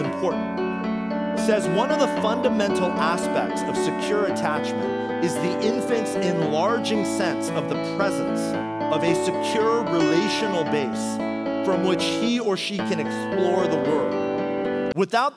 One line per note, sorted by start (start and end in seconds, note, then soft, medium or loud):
0.00 0.57 F#4 medium
0.04 2.15 F#2 medium
0.31 0.83 A3 medium
0.57 1.62 F#4 medium
0.84 1.36 A3 medium
1.10 1.89 D4 medium
1.37 2.42 A3 medium
1.63 2.68 F#4 medium
1.90 3.22 D4 medium
2.16 4.29 F#2 medium
2.43 2.95 A3 medium
2.70 3.75 F#4 medium
2.96 3.48 A3 medium
3.23 4.02 D4 medium
3.49 4.34 A3 medium
3.76 4.34 F#4 medium
4.02 4.55 D4 medium
4.29 6.40 A2 medium
4.56 5.08 B3 soft
4.82 5.61 G4 medium
5.09 5.87 B3 soft
5.36 6.47 D3 medium
5.62 6.47 G4 medium
5.89 6.47 B3 medium
6.15 6.47 G3 soft
6.42 8.52 A2 medium
6.68 7.20 C#4 soft
6.95 7.73 E4 medium
7.21 7.99 C#4 soft
7.48 8.59 E3 medium
7.74 8.59 E4 medium
8.01 8.59 C#4 medium
8.27 10.39 A3 soft
8.54 10.65 A2 medium
8.80 9.33 D4 medium
9.07 9.86 F#4 medium
9.34 10.12 D4 medium
9.60 10.72 D3 medium
9.87 10.00 E4 medium
10.00 10.72 F#4 soft
10.13 10.72 D4 medium
10.40 12.76 A3 soft
10.66 12.26 A2 medium
10.93 11.45 C#4 medium
11.19 11.98 E4 medium
11.46 12.26 C#4 medium
11.72 12.26 E3 medium
11.99 12.26 E4 medium
12.79 14.90 A2 medium
13.05 13.57 B3 medium
13.32 14.37 G3 medium
13.58 14.63 B3 medium
13.85 14.92 D3 medium
14.11 14.92 G4 medium
14.38 14.92 G3 medium
14.65 14.92 B3 medium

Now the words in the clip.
important. He says one of the fundamental aspects of secure attachment is the infant's enlarging sense of the presence of a secure relational base from which he or she can explore the world. Without